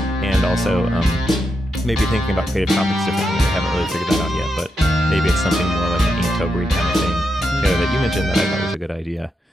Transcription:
0.00 0.30 C2 medium
0.00 0.32 C3 medium
0.32 1.01 A#1 medium
0.32 1.02 A#2 medium
0.32 kick medium
0.32 snare soft
0.32 closed hi-hat medium
0.57 closed hi-hat medium
1.02 1.26 C2 medium
1.02 1.26 C3 medium
1.02 kick loud
1.02 closed hi-hat medium
1.28 1.72 C2 medium
1.28 1.66 C3 medium
1.28 snare loud
1.28 closed hi-hat medium
1.75 1.97 C2 medium
1.75 1.94 C3 medium
1.75 closed hi-hat medium
1.97 2.43 C2 medium
1.97 2.44 C3 loud
1.97 kick medium
1.97 closed hi-hat medium
2.47 2.67 C2 medium
2.47 2.65 C3 medium
2.47 closed hi-hat medium
2.68 3.36 G2 medium
2.68 3.39 G3 medium
2.68 3.14 D#4 medium
2.68 3.20 G4 medium
2.68 snare loud
2.68 closed hi-hat medium
3.17 3.85 D#4 medium
3.17 3.86 A#4 medium
3.17 snare soft
3.17 closed hi-hat medium
3.39 3.84 C2 medium
3.39 3.85 C3 medium
3.39 kick loud
3.39 closed hi-hat medium
3.86 4.56 G4 medium
3.86 muted overdriven electric guitar stroke soft
3.86 muted fingered electric bass stroke soft
3.86 snare soft
3.86 closed hi-hat medium
3.91 4.57 C5 medium
4.09 4.55 C2 medium
4.09 4.48 C3 medium
4.09 snare loud
4.09 closed hi-hat medium
4.58 closed hi-hat medium
4.78 5.26 D#2 medium
4.78 5.27 D#3 medium
4.78 5.47 C5 medium
4.78 5.55 F5 medium
4.78 kick loud
4.78 closed hi-hat medium
5.27 5.96 C2 medium
5.27 5.98 C3 medium
5.27 kick loud
5.27 closed hi-hat medium
5.51 5.97 C5 medium
5.51 6.01 D#5 medium
5.51 snare loud
5.51 closed hi-hat medium
5.99 6.67 A#1 medium
5.99 6.69 A#2 medium
5.99 6.05 A#4 medium
5.99 6.08 D#5 medium
5.99 kick medium
5.99 closed hi-hat medium
6.22 6.35 G4 medium
6.22 6.37 C5 medium
6.22 closed hi-hat medium
6.70 6.92 C2 medium
6.70 6.92 C3 medium
6.70 7.38 C5 medium
6.70 7.39 D#5 medium
6.70 kick medium
6.70 closed hi-hat medium
6.94 7.39 C2 medium
6.94 7.32 C3 medium
6.94 snare loud
6.94 closed hi-hat medium
7.41 7.63 C2 medium
7.41 7.61 C3 medium
7.41 7.63 C5 medium
7.41 7.66 F5 medium
7.41 closed hi-hat medium
7.65 8.09 C2 medium
7.65 8.11 C3 medium
7.65 8.74 D#5 medium
7.65 8.74 G5 loud
7.65 kick loud
7.65 closed hi-hat medium
8.12 8.34 C2 medium
8.12 8.31 C3 medium
8.12 closed hi-hat medium
8.35 8.74 G2 medium
8.35 8.74 G3 medium
8.35 snare loud
8.35 closed hi-hat medium

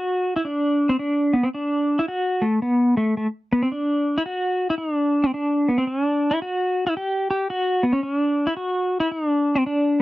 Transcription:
0.00 0.36 F#4 medium
0.36 0.46 E4 medium
0.45 0.91 D4 medium
0.89 0.99 C4 medium
0.99 1.35 D4 medium
1.33 1.44 B3 medium
1.43 1.48 C4 medium
1.54 1.99 D4 medium
1.99 2.07 E4 medium
2.08 2.43 F#4 medium
2.42 2.60 A3 medium
2.62 2.97 B3 medium
2.97 3.16 A3 medium
3.17 3.26 A3 medium
3.53 3.61 B3 medium
3.63 3.71 C4 medium
3.72 4.16 D4 medium
4.18 4.25 E4 medium
4.26 4.70 F#4 medium
4.70 4.74 E4 medium
4.78 4.95 D#4 medium
4.95 5.23 D4 medium
5.24 5.33 C4 medium
5.34 5.68 D4 loud
5.69 5.77 B3 medium
5.78 5.87 C4 medium
5.87 6.04 C#4 medium
6.04 6.32 D4 medium
6.31 6.40 E4 medium
6.42 6.86 F#4 loud
6.87 6.95 E4 medium
6.97 7.29 G4 medium
7.30 7.49 G4 medium
7.50 7.84 F#4 loud
7.83 7.92 B3 medium
7.93 8.02 C#4 medium
8.03 8.14 C#4 medium
8.14 8.46 D4 medium
8.47 8.55 E4 medium
8.57 9.00 F#4 loud
9.00 9.10 E4 medium
9.11 9.28 D#4 medium
9.28 9.56 D4 medium
9.55 9.63 C4 medium
9.66 10.00 D4 loud

